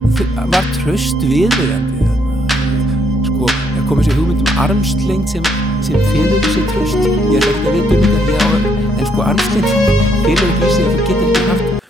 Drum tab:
CP |-x--x-------x---|----x-------x---|-x--x-------x---|----x-------x---|

CP |-x--x-------x---|----x-------x---|